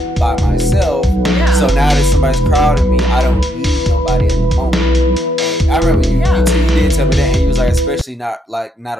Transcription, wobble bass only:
0.38 0.80 E1 loud
1.03 1.67 B1 medium
1.69 2.33 G1 loud
2.34 2.76 E1 medium
2.77 3.41 B1 medium
4.08 4.50 E1 medium
4.51 5.15 B1 medium
5.82 6.24 E1 medium
6.25 6.92 B1 medium
6.90 7.33 G1 medium
7.34 7.76 E1 loud

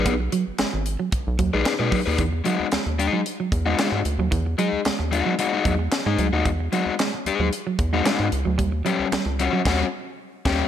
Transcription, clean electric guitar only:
0.06 0.17 B3 medium
0.20 muted clean electric guitar stroke medium
0.33 0.44 F#3 medium
0.59 0.70 G#3 medium
0.73 muted clean electric guitar stroke soft
1.00 1.09 F#3 medium
1.13 muted clean electric guitar stroke soft
1.39 1.50 F#3 medium
1.53 1.63 G#3 medium
1.66 muted clean electric guitar stroke soft
1.79 1.89 G#3 medium
1.92 2.03 F#3 medium
2.19 2.30 E3 medium
2.33 muted clean electric guitar stroke soft
2.46 2.57 F#3 medium
2.73 2.83 G#3 medium
2.86 muted clean electric guitar stroke soft
3.13 3.23 F#3 medium
3.40 3.50 F#3 medium
3.53 muted clean electric guitar stroke soft
3.67 3.76 G#3 medium
3.79 3.90 G#3 medium
3.93 muted clean electric guitar stroke soft
4.20 4.29 F#3 medium
4.31 4.43 E3 medium
4.46 muted clean electric guitar stroke soft
4.59 4.70 F#3 medium
4.86 4.97 G#3 medium
4.99 muted clean electric guitar stroke soft
5.26 5.36 F#3 medium
5.39 muted clean electric guitar stroke soft
5.65 5.76 F#3 medium
5.79 5.89 G#3 medium
5.92 muted clean electric guitar stroke soft
6.06 6.16 G#3 medium
6.19 6.30 F#3 medium
6.46 6.57 E3 medium
6.60 muted clean electric guitar stroke medium
6.73 6.84 F#3 medium
7.00 7.11 G#3 medium
7.14 muted clean electric guitar stroke soft
7.40 7.50 F#3 medium
7.67 7.76 F#3 medium
7.79 muted clean electric guitar stroke soft
7.93 8.03 G#3 medium
8.05 8.17 G#3 medium
8.19 muted clean electric guitar stroke soft
8.45 8.56 F#3 medium
8.58 8.69 G3 medium
8.72 muted clean electric guitar stroke soft
8.85 8.96 F#3 medium
9.12 9.23 G3 medium
9.26 muted clean electric guitar stroke soft
9.53 9.63 F#3 medium

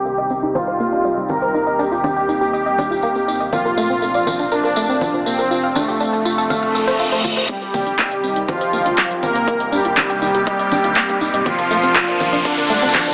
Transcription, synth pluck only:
0.05 0.17 A#3 medium
0.18 0.29 D#5 medium
0.30 0.42 C4 medium
0.43 0.50 D#4 medium
0.55 0.66 C5 medium
0.68 0.72 C5 medium
0.80 0.88 A#3 medium
0.92 1.04 D4 medium
1.05 1.13 G3 loud
1.17 1.25 G3 medium
1.29 1.37 C4 medium
1.42 1.47 C5 medium
1.54 1.62 D#4 medium
1.67 1.71 D#5 medium
1.79 1.87 D4 loud
1.92 2.03 F4 medium
2.04 2.16 D4 medium
2.16 2.28 G5 medium
2.29 2.40 D#4 medium
2.41 2.49 G4 medium
2.53 2.65 D#5 medium
2.66 2.71 D#5 medium
2.78 2.86 D4 loud
2.91 3.02 F4 medium
3.03 3.11 A#3 loud
3.16 3.23 A#3 medium
3.28 3.36 D#4 medium
3.40 3.45 D#5 medium
3.53 3.60 A#3 medium
3.65 3.70 A#4 medium
3.77 3.85 A3 loud
3.90 4.01 C4 medium
4.02 4.14 A3 medium
4.15 4.26 D5 medium
4.27 4.39 A#3 medium
4.40 4.47 D4 medium
4.52 4.63 A#4 medium
4.64 4.69 A#4 medium
4.77 4.84 A3 medium
4.89 5.01 C4 medium
5.01 5.09 F3 loud
5.14 5.22 F3 medium
5.26 5.34 A#3 medium
5.39 5.43 A#4 medium
5.51 5.59 F4 medium
5.63 5.68 F5 medium
5.76 5.84 D4 loud
5.88 6.00 G4 medium
6.00 6.12 D4 medium
6.13 6.25 A5 medium
6.25 6.37 F4 medium
6.38 6.46 A4 medium
6.50 6.61 F5 medium
6.63 6.67 F5 medium
6.75 6.83 A4 medium
6.87 6.95 C5 loud
7.00 7.04 F4 medium
7.12 7.20 C5 medium
7.24 7.36 F4 medium
7.37 7.45 C5 medium
7.49 7.57 C4 medium
7.62 7.67 C5 medium
7.74 7.82 A#3 loud
7.87 7.98 D4 medium
7.99 8.11 A#3 medium
8.12 8.23 D#5 medium
8.24 8.36 C4 medium
8.36 8.44 D#4 medium
8.49 8.60 C5 medium
8.61 8.66 C5 medium
8.73 8.81 A#3 loud
8.86 8.97 D4 medium
8.98 9.06 G3 loud
9.11 9.18 G3 medium
9.23 9.31 C4 medium
9.35 9.40 C5 medium
9.48 9.56 D#4 medium
9.60 9.65 D#5 medium
9.72 9.80 D4 loud
9.85 9.96 F4 medium
9.97 10.09 D4 medium
10.10 10.21 G5 medium
10.22 10.34 D#4 medium
10.35 10.42 G4 medium
10.47 10.58 D#5 medium
10.60 10.64 D#5 medium
10.72 10.80 D4 loud
10.84 10.96 F4 medium
10.97 11.04 A#3 loud
11.09 11.17 A#3 medium
11.21 11.29 D#4 medium
11.34 11.38 D#5 medium
11.46 11.54 A#3 medium
11.58 11.63 A#4 medium
11.71 11.79 A3 loud
11.83 11.95 C4 medium
11.96 12.07 A3 medium
12.08 12.20 D5 medium
12.20 12.32 A#3 medium
12.33 12.41 D4 medium
12.45 12.57 A#4 medium
12.58 12.62 A#4 medium
12.70 12.78 A3 loud
12.82 12.94 C4 medium
12.95 13.03 F3 loud
13.07 13.13 F3 medium

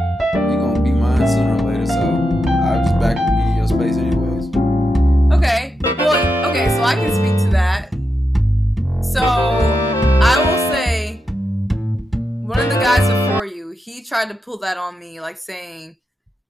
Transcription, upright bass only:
0.00 0.17 F2 medium
0.19 muted upright bass stroke soft
0.33 0.74 E2 medium
0.75 1.16 D2 medium
1.16 1.58 A1 medium
1.59 2.00 A#1 loud
2.01 2.17 D2 loud
2.15 2.30 C2 medium
2.31 2.43 A1 medium
2.43 2.85 C2 loud
2.86 3.13 F1 loud
3.15 muted upright bass stroke soft
3.27 3.69 A1 loud
3.70 4.11 D2 medium
4.12 4.39 A#1 medium
4.39 muted upright bass stroke soft
4.53 4.94 A1 medium
4.95 5.37 C#2 loud
5.38 5.79 D2 medium
5.80 6.22 E2 medium
6.23 6.64 F2 loud
6.65 7.06 A2 loud
7.08 7.48 G2 medium
7.51 7.77 D2 medium
7.79 muted upright bass stroke soft
7.92 8.33 C2 medium
8.35 8.75 G#1 loud
8.77 9.17 F1 medium
9.19 9.60 A1 medium
9.60 10.01 D2 loud
10.02 10.29 C2 loud
10.31 muted upright bass stroke soft
10.44 10.71 F2 medium
10.73 muted upright bass stroke soft
10.86 11.27 D#2 medium
11.28 11.69 G2 medium
11.70 11.97 A2 loud
11.99 muted upright bass stroke soft
12.13 12.53 A#2 medium
12.54 12.81 A2 loud
12.84 muted upright bass stroke soft
12.97 13.38 G2 medium

